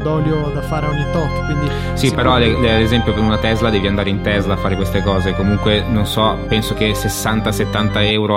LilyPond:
<<
  \new Staff \with { instrumentName = "Pipe organ" } { \time 4/4 \key c \minor \tempo 4 = 120 f,16 c16 c'16 aes'16 c''16 f''16 c''16 aes''16 c''16 aes''16 c''16 f''16 c''16 aes'16 c'16 c16 | ees,16 ees16 c'16 g'16 c''16 g''16 c''16 g''16 c''16 g''16 c''16 g''16 c''16 g'16 c'16 ees16 | f,16 c16 d'16 aes'16 c''16 f''16 d''16 aes''16 d''16 aes''16 d''16 f''16 c''16 aes'16 d'16 c16 | g,16 g16 c'16 g'16 c''16 ees''16 c''16 g''16 g,16 d16 d'16 g'16 b'16 d''16 b'16 g''16 | }
  \new Staff \with { instrumentName = "Pipe organ" } { \clef bass \time 4/4 \key c \minor f,,1 | ees,,1 | f,,1 | g,,2 g,,2 | }
>>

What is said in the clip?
d'olio da fare ogni tot, quindi Sì, sicuramente... però ad esempio per una Tesla devi andare in Tesla a fare queste cose, comunque non so, penso che 60-70 euro